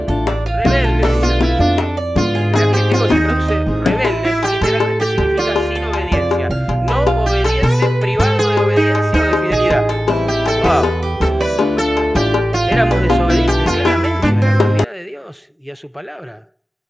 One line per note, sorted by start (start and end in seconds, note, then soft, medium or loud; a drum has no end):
0.08 0.61 A1 medium
0.08 0.27 A3 medium
0.08 0.27 D4 medium
0.08 0.26 F4 medium
0.08 0.27 A4 medium
0.08 high bongo soft
0.27 0.46 D4 medium
0.27 muted steel-string acoustic guitar stroke medium
0.27 high bongo medium
0.46 0.83 F4 medium
0.64 1.53 B1 medium
0.64 1.02 D3 medium
0.64 1.02 A3 medium
0.64 1.03 D4 medium
0.64 1.01 F4 medium
0.64 1.03 F4 medium
0.64 high bongo soft
0.64 low bongo medium
0.84 1.02 A4 medium
0.84 high bongo soft
1.03 1.21 B2 medium
1.03 1.21 D3 medium
1.03 1.21 A3 medium
1.03 1.21 B3 medium
1.03 1.39 D4 medium
1.03 1.20 F4 medium
1.03 1.22 A4 medium
1.03 high bongo medium
1.21 1.60 D3 medium
1.21 1.59 A3 medium
1.21 1.59 B3 medium
1.21 1.58 F4 medium
1.21 1.41 F4 loud
1.21 high bongo soft
1.41 1.60 E4 medium
1.41 1.77 F4 medium
1.41 high bongo medium
1.59 2.12 F2 medium
1.59 1.77 D3 medium
1.59 1.78 A3 medium
1.59 1.78 B3 medium
1.59 1.95 D4 medium
1.59 1.78 F4 medium
1.59 high bongo soft
1.78 1.97 A4 medium
1.78 muted steel-string acoustic guitar stroke medium
1.78 high bongo medium
1.97 2.34 D5 medium
2.15 3.04 G#2 medium
2.15 2.53 D3 medium
2.15 2.54 B3 medium
2.15 2.52 F4 medium
2.15 2.54 F4 medium
2.15 high bongo soft
2.15 low bongo medium
2.35 2.72 G#4 medium
2.35 high bongo soft
2.53 2.72 D#3 medium
2.53 2.72 G#3 medium
2.53 2.72 C4 medium
2.53 2.72 D#4 medium
2.53 2.73 G#4 medium
2.53 2.71 G#4 medium
2.53 high bongo medium
2.72 3.11 G#3 medium
2.72 3.10 C4 medium
2.72 3.09 D#4 medium
2.72 2.91 G4 loud
2.72 3.09 G#4 medium
2.72 3.09 C5 medium
2.72 high bongo soft
2.92 3.11 F4 medium
2.92 high bongo medium
3.10 3.63 D#2 medium
3.10 3.28 G#3 medium
3.10 3.28 C4 medium
3.10 3.29 D#4 medium
3.10 3.46 D#4 medium
3.10 3.28 G#4 medium
3.10 3.29 G#4 medium
3.10 high bongo medium
3.29 3.48 C4 medium
3.29 muted steel-string acoustic guitar stroke medium
3.48 3.85 D#4 medium
3.66 4.55 A1 medium
3.66 4.04 G#3 soft
3.66 4.04 C4 soft
3.66 4.05 D#4 medium
3.66 4.05 G#4 medium
3.86 4.04 A4 medium
3.86 low bongo loud
4.05 4.41 E4 medium
4.05 cowbell loud
4.25 4.42 E4 medium
4.43 4.79 G4 medium
4.43 4.61 G4 loud
4.43 cowbell medium
4.61 5.14 A2 medium
4.61 4.97 A4 loud
4.61 cowbell medium
4.80 4.99 A4 medium
4.80 cowbell loud
5.00 5.36 G4 medium
5.00 5.38 G4 medium
5.18 6.06 D2 medium
5.18 cowbell medium
5.37 6.85 F4 medium
5.37 5.74 D5 medium
5.56 cowbell loud
5.75 6.12 A4 medium
5.93 cowbell medium
6.12 6.47 F2 loud
6.12 6.49 D5 medium
6.12 cowbell medium
6.31 cowbell loud
6.49 6.67 C2 medium
6.49 6.87 F5 medium
6.68 7.57 B1 medium
6.68 cowbell medium
6.88 7.06 B4 medium
6.88 cowbell medium
7.07 7.43 F4 medium
7.07 cowbell loud
7.26 7.45 G4 medium
7.44 7.81 A4 medium
7.44 7.64 A4 medium
7.44 cowbell medium
7.62 8.15 B2 loud
7.62 8.16 B4 loud
7.62 cowbell medium
7.82 8.01 B4 medium
7.82 cowbell loud
8.01 8.38 A4 medium
8.19 9.08 G#2 medium
8.19 8.37 A4 loud
8.19 cowbell medium
8.39 8.77 G#4 loud
8.39 8.75 C5 medium
8.57 cowbell loud
8.76 9.13 D#4 loud
8.76 9.13 G#4 medium
8.95 cowbell medium
9.13 9.48 D#2 medium
9.13 9.49 D#4 medium
9.13 9.50 C5 medium
9.13 cowbell medium
9.33 cowbell loud
9.50 9.68 A#1 medium
9.50 9.87 G#4 medium
9.50 9.88 D#5 medium
9.70 10.58 A1 medium
9.70 cowbell medium
9.89 10.08 A4 medium
9.89 cowbell medium
10.07 10.26 E3 medium
10.07 10.26 G3 medium
10.07 10.27 C4 medium
10.07 10.45 E4 medium
10.07 10.26 E4 medium
10.07 cowbell loud
10.27 10.65 G3 medium
10.27 10.64 C4 medium
10.27 10.63 E4 medium
10.27 10.45 G4 loud
10.46 10.82 G4 medium
10.46 10.66 A4 loud
10.46 cowbell medium
10.64 11.17 E2 loud
10.64 10.82 G3 medium
10.64 10.82 C4 medium
10.64 10.82 E4 medium
10.64 11.18 B4 loud
10.64 cowbell medium
10.83 11.02 A4 medium
10.83 muted steel-string acoustic guitar stroke medium
10.83 cowbell loud
11.03 11.39 G4 medium
11.20 12.09 D2 medium
11.20 11.57 E3 medium
11.20 11.58 G3 medium
11.20 11.59 C4 medium
11.20 11.59 E4 medium
11.20 11.27 A4 medium
11.20 cowbell medium
11.40 11.75 B4 medium
11.40 11.77 D5 medium
11.58 11.76 D3 medium
11.58 11.77 A3 medium
11.58 11.77 D4 medium
11.58 11.75 F4 medium
11.58 cowbell loud
11.77 12.15 A3 medium
11.77 12.15 D4 medium
11.77 12.13 F4 medium
11.77 12.14 A4 medium
11.77 12.13 A4 loud
11.97 cowbell medium
12.14 12.68 A1 loud
12.14 12.33 A3 medium
12.14 12.33 D4 medium
12.14 12.33 F4 medium
12.14 12.54 G4 medium
12.14 12.52 D5 medium
12.14 cowbell medium
12.33 muted steel-string acoustic guitar stroke medium
12.33 cowbell loud
12.53 12.89 F4 medium
12.53 12.90 F5 medium
12.71 13.60 B1 medium
12.71 13.08 D3 medium
12.71 13.09 A3 medium
12.71 13.09 D4 medium
12.71 13.10 F4 medium
12.71 cowbell medium
12.91 13.09 B4 medium
12.91 cowbell medium
13.09 13.27 B2 medium
13.09 13.28 D3 medium
13.09 13.28 A3 medium
13.09 13.27 B3 medium
13.09 13.46 F4 medium
13.09 13.27 F4 medium
13.09 cowbell loud
13.28 13.66 D3 medium
13.28 13.66 A3 medium
13.28 13.65 B3 medium
13.28 13.48 E4 loud
13.28 13.64 F4 medium
13.47 13.65 G4 loud
13.47 13.84 A4 medium
13.47 cowbell medium
13.66 14.18 F2 medium
13.66 13.84 D3 medium
13.66 13.84 A3 medium
13.66 13.84 B3 medium
13.66 13.84 F4 medium
13.66 13.86 F4 loud
13.66 cowbell medium
13.85 14.23 E4 loud
13.85 14.03 B4 medium
13.85 muted steel-string acoustic guitar stroke medium
13.85 cowbell loud
14.04 14.40 A4 medium
14.22 14.84 G#2 medium
14.22 14.59 D3 medium
14.22 14.60 B3 medium
14.22 14.28 D4 loud
14.22 14.60 F4 medium
14.22 cowbell medium
14.42 14.84 C4 medium
14.42 14.78 C5 medium
14.60 14.78 D#3 medium
14.60 14.78 G#3 medium
14.60 14.79 C4 medium
14.60 14.78 D#4 medium
14.60 14.77 G#4 medium
14.60 cowbell loud
14.60 high bongo loud
14.79 14.84 G#3 medium
14.79 14.84 C4 medium
14.79 14.84 D#4 medium
14.79 14.84 G#4 medium
14.79 high bongo medium